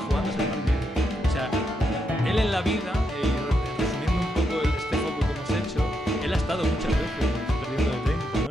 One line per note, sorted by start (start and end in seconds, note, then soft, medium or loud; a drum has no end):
0.00 0.10 C#4 soft
0.00 0.10 C6 loud
0.10 0.23 G1 medium
0.10 0.64 G2 loud
0.10 0.36 D3 medium
0.10 1.20 G3 medium
0.10 1.20 B3 medium
0.10 1.20 D4 medium
0.10 0.25 A5 loud
0.10 kick loud
0.10 ride medium
0.24 0.38 G5 medium
0.24 muted upright bass stroke medium
0.24 snare soft
0.24 ride medium
0.39 0.52 A1 loud
0.39 0.64 G2 medium
0.39 0.52 D3 medium
0.39 0.53 G3 medium
0.39 0.53 B3 medium
0.39 0.52 G4 medium
0.39 1.20 D5 medium
0.39 1.22 G5 loud
0.39 snare loud
0.39 ride medium
0.53 0.67 B3 soft
0.53 0.66 G4 medium
0.53 muted upright bass stroke soft
0.53 ride medium
0.67 0.81 B1 medium
0.67 0.92 G2 medium
0.67 0.94 D3 medium
0.67 0.93 E3 loud
0.67 kick loud
0.67 ride medium
0.82 muted upright bass stroke medium
0.82 ride medium
0.95 1.09 C#2 medium
0.95 1.21 G2 medium
0.95 1.09 D3 medium
0.95 1.09 G3 medium
0.95 1.09 B3 medium
0.95 1.08 G4 loud
0.95 snare loud
0.95 ride medium
1.09 1.24 B3 medium
1.09 1.23 G4 medium
1.09 ride medium
1.22 1.38 D2 medium
1.22 1.50 D3 loud
1.22 1.77 F#3 medium
1.22 1.77 A3 medium
1.22 1.50 A3 medium
1.22 1.78 D4 medium
1.22 kick loud
1.22 ride medium
1.39 ride medium
1.49 1.65 D3 medium
1.49 1.66 A3 medium
1.49 1.65 F5 medium
1.49 1.51 G#5 medium
1.53 1.66 F#2 medium
1.53 1.66 D4 medium
1.53 1.64 F#4 loud
1.53 1.66 A5 loud
1.53 snare loud
1.53 ride medium
1.65 1.80 D4 medium
1.65 1.79 F#4 medium
1.65 1.80 F5 medium
1.65 1.81 A5 medium
1.65 muted upright bass stroke medium
1.65 ride medium
1.79 2.34 A2 medium
1.79 1.94 A2 medium
1.79 2.20 E3 medium
1.79 2.06 E3 medium
1.79 2.20 A3 medium
1.79 2.21 C#4 medium
1.79 1.93 C#5 medium
1.79 1.93 F#5 loud
1.79 kick loud
1.79 snare medium
1.90 2.08 C#5 medium
1.90 snare medium
1.95 2.08 F#5 medium
1.95 muted upright bass stroke medium
2.08 2.34 A2 medium
2.08 2.23 C#3 loud
2.08 2.22 E3 medium
2.08 2.22 A3 medium
2.08 2.22 C#4 loud
2.08 2.21 E4 medium
2.08 2.36 E5 loud
2.08 mid tom medium
2.19 2.36 E4 medium
2.19 mid tom loud
2.23 2.37 C#4 soft
2.23 2.40 F#4 loud
2.23 muted upright bass stroke medium
2.29 floor tom medium
2.36 2.51 F#2 medium
2.36 2.64 D3 medium
2.36 2.68 E4 medium
2.36 2.45 D5 loud
2.36 2.45 F#5 medium
2.36 2.46 A5 loud
2.36 kick loud
2.36 ride medium
2.50 2.59 D5 medium
2.50 2.59 F#5 medium
2.50 2.59 A5 medium
2.50 muted upright bass stroke medium
2.50 ride medium
2.64 2.79 E2 loud
2.64 2.79 D3 medium
2.64 2.79 A3 medium
2.64 2.79 D4 medium
2.64 2.94 D4 medium
2.64 2.78 F#4 medium
2.64 2.73 D5 medium
2.64 2.73 F#5 medium
2.64 2.73 A5 medium
2.64 snare loud
2.64 ride medium
2.78 2.94 D4 soft
2.78 2.93 F#4 medium
2.78 2.87 D5 medium
2.78 2.88 F#5 medium
2.78 2.88 B5 medium
2.78 muted upright bass stroke medium
2.78 ride medium
2.93 3.08 D2 medium
2.93 3.48 A2 medium
2.93 3.11 F#4 loud
2.93 3.02 D5 medium
2.93 3.02 F#5 medium
2.93 3.02 B5 loud
2.93 kick loud
2.93 ride medium
3.07 3.53 D4 medium
3.07 3.16 D5 medium
3.07 3.16 F#5 medium
3.07 3.16 A5 medium
3.07 muted upright bass stroke medium
3.07 ride medium
3.22 3.36 B1 loud
3.22 3.36 D3 medium
3.22 3.36 A3 medium
3.22 3.37 D4 medium
3.22 3.35 F#4 medium
3.22 3.31 D5 medium
3.22 3.31 F#5 medium
3.22 3.31 A5 medium
3.22 snare loud
3.22 ride medium
3.35 3.51 D4 soft
3.35 3.50 F#4 medium
3.35 3.44 D5 medium
3.35 3.44 F#5 medium
3.35 3.45 B5 medium
3.35 ride medium
3.49 3.65 A1 medium
3.49 3.78 D3 medium
3.49 3.80 F#4 loud
3.49 3.59 D5 medium
3.49 3.59 F#5 medium
3.49 3.59 B5 loud
3.49 kick loud
3.49 ride medium
3.65 3.73 D5 medium
3.65 3.73 F#5 medium
3.65 3.74 A5 medium
3.65 muted upright bass stroke medium
3.65 ride medium
3.78 3.93 G1 medium
3.78 3.93 D3 medium
3.78 3.93 A3 medium
3.78 3.93 D4 medium
3.78 4.06 E4 loud
3.78 3.93 F#4 medium
3.78 3.87 D5 medium
3.78 3.87 F#5 medium
3.78 3.87 A5 medium
3.78 snare loud
3.78 ride medium
3.93 4.08 D4 soft
3.93 4.07 F#4 medium
3.93 4.02 D5 medium
3.93 4.01 F#5 medium
3.93 4.02 A5 medium
3.93 muted upright bass stroke medium
3.93 ride medium
4.06 4.21 F#1 medium
4.06 4.62 A2 medium
4.06 4.34 F#4 loud
4.06 4.15 D5 loud
4.06 4.16 F#5 medium
4.06 4.16 B5 loud
4.06 kick loud
4.06 ride loud
4.20 4.30 D5 medium
4.20 4.30 F#5 medium
4.20 4.30 A5 medium
4.20 muted upright bass stroke medium
4.20 ride medium
4.35 4.49 C#2 loud
4.35 4.63 D3 medium
4.35 4.63 A3 medium
4.35 4.63 D4 medium
4.35 4.64 F#4 medium
4.35 4.44 D5 medium
4.35 4.44 F#5 medium
4.35 4.44 B5 medium
4.35 snare loud
4.35 ride medium
4.49 4.63 A4 loud
4.49 4.58 D5 medium
4.49 4.58 F#5 medium
4.49 4.58 A5 medium
4.49 muted upright bass stroke medium
4.49 ride medium
4.63 4.78 D2 medium
4.63 4.91 D3 medium
4.63 4.77 A4 loud
4.63 4.72 D5 medium
4.63 4.72 F#5 medium
4.63 4.72 B5 loud
4.63 kick loud
4.63 ride medium
4.77 4.91 A4 loud
4.77 4.86 D5 medium
4.77 4.87 F#5 medium
4.77 4.87 A5 medium
4.77 muted upright bass stroke medium
4.77 ride medium
4.92 5.06 E2 loud
4.92 5.06 D3 medium
4.92 5.06 A3 medium
4.92 5.07 D4 loud
4.92 5.23 F#4 loud
4.92 5.05 F#4 medium
4.92 5.01 D5 medium
4.92 5.01 F#5 medium
4.92 5.01 A5 medium
4.92 snare loud
4.92 ride medium
5.06 5.21 D4 medium
5.06 5.20 F#4 medium
5.06 5.15 D5 medium
5.06 5.15 F#5 medium
5.06 5.16 A5 medium
5.06 muted upright bass stroke medium
5.06 ride medium
5.21 5.35 F#2 medium
5.21 5.75 A2 medium
5.21 5.37 E4 loud
5.21 5.30 D5 loud
5.21 5.30 F#5 medium
5.21 5.30 A5 loud
5.21 kick loud
5.21 ride medium
5.35 5.64 D4 loud
5.35 5.44 D5 medium
5.35 5.44 F#5 medium
5.35 5.44 A5 medium
5.35 ride medium
5.48 5.63 G2 loud
5.48 5.63 D3 medium
5.48 5.63 A3 medium
5.48 5.63 D4 medium
5.48 5.61 F#4 medium
5.48 5.57 D5 medium
5.48 5.58 F#5 medium
5.48 5.58 A5 medium
5.48 snare loud
5.48 ride medium
5.63 5.78 D4 medium
5.63 5.77 F#4 medium
5.63 5.72 D5 medium
5.63 5.72 F#5 medium
5.63 5.72 A5 medium
5.63 muted upright bass stroke medium
5.63 ride medium
5.77 5.92 A2 medium
5.77 6.04 D3 loud
5.77 6.24 F#4 loud
5.77 5.86 D5 medium
5.77 5.86 F#5 medium
5.77 5.86 A5 loud
5.77 kick loud
5.77 ride medium
5.91 6.00 D5 medium
5.91 6.00 F#5 medium
5.91 6.01 A5 medium
5.91 muted upright bass stroke medium
5.91 ride medium
6.05 6.19 F#2 loud
6.05 6.20 D3 medium
6.05 6.20 A3 medium
6.05 6.20 D4 medium
6.05 6.19 F#4 medium
6.05 6.14 D5 medium
6.05 6.14 F#5 medium
6.05 6.15 A5 medium
6.05 snare loud
6.05 ride medium
6.19 6.35 D4 soft
6.19 6.37 E4 medium
6.19 6.34 F#4 medium
6.19 6.29 D5 medium
6.19 6.29 F#5 medium
6.19 6.29 B5 medium
6.19 muted upright bass stroke medium
6.19 ride medium
6.34 6.48 E2 medium
6.34 6.88 A2 loud
6.34 6.80 D4 medium
6.34 6.43 D5 medium
6.34 6.43 F#5 medium
6.34 6.43 B5 loud
6.34 kick loud
6.34 ride medium
6.48 6.57 D5 medium
6.48 6.57 F#5 medium
6.48 6.58 A5 medium
6.48 muted upright bass stroke medium
6.48 ride medium
6.62 6.76 D2 loud
6.62 6.76 D3 medium
6.62 6.77 A3 medium
6.62 6.77 D4 medium
6.62 6.76 F#4 medium
6.62 6.72 D5 medium
6.62 6.72 F#5 medium
6.62 6.72 A5 medium
6.62 snare loud
6.62 ride medium
6.77 6.92 D4 soft
6.77 6.91 F#4 medium
6.77 6.86 D5 medium
6.77 6.86 F#5 medium
6.77 6.86 A5 medium
6.77 snare medium
6.88 7.05 G1 medium
6.88 7.46 G2 medium
6.88 7.18 E4 loud
6.88 7.00 D5 loud
6.88 7.00 G5 medium
6.88 7.01 B5 medium
6.88 snare loud
6.92 kick loud
6.92 ride medium
6.92 crash medium
7.06 7.14 D5 medium
7.06 7.15 G5 medium
7.06 7.15 B5 medium
7.06 muted upright bass stroke medium
7.06 ride medium
7.20 7.34 B1 medium
7.20 7.34 D3 medium
7.20 7.34 G3 medium
7.20 7.34 B3 medium
7.20 7.37 D4 medium
7.20 7.32 G4 medium
7.20 7.29 D5 medium
7.20 7.29 G5 medium
7.20 7.29 A5 medium
7.20 snare loud
7.20 ride loud
7.33 7.48 B3 soft
7.33 7.51 E4 medium
7.33 7.48 G4 medium
7.33 7.43 D5 medium
7.33 7.43 G5 medium
7.33 7.43 B5 medium
7.33 ride medium
7.49 7.76 D3 loud
7.49 7.66 F#4 medium
7.49 7.57 D5 medium
7.49 7.57 G5 medium
7.49 7.58 B5 loud
7.49 kick loud
7.49 ride medium
7.63 7.95 D4 loud
7.63 7.72 D5 medium
7.63 7.72 G5 medium
7.63 7.72 C#6 medium
7.63 muted upright bass stroke soft
7.63 ride medium
7.76 7.91 C#2 loud
7.76 7.91 D3 medium
7.76 7.91 G3 medium
7.76 7.91 B3 loud
7.76 7.90 G4 medium
7.76 7.85 D5 medium
7.76 7.86 G5 medium
7.76 7.86 D6 medium
7.76 snare loud
7.76 ride medium
7.90 8.06 B3 soft
7.90 8.08 F#4 medium
7.90 8.05 G4 medium
7.90 8.00 D5 medium
7.90 8.00 G5 medium
7.90 8.00 B5 medium
7.90 muted upright bass stroke medium
7.90 ride medium
8.05 8.19 B1 medium
8.05 8.47 G2 loud
8.05 8.37 G4 loud
8.05 8.14 D5 medium
8.05 8.14 G5 medium
8.05 8.14 C#6 loud
8.05 kick loud
8.05 ride medium
8.19 8.28 D5 medium
8.19 8.28 G5 medium
8.19 8.28 A5 medium
8.19 muted upright bass stroke soft
8.19 ride medium
8.33 8.47 A1 medium
8.33 8.47 D3 medium
8.33 8.47 G3 medium
8.33 8.47 B3 loud
8.33 8.47 F#4 loud
8.33 8.46 G4 medium
8.33 8.42 D5 medium
8.33 8.42 G5 medium
8.33 8.42 B5 medium
8.33 snare loud
8.33 ride medium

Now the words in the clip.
jugándose el partido. O sea, él en la vida, eh, y re- resumiendo un poco el- este foco que hemos hecho, él ha estado muchas veces perdiendo de 30 ¿no?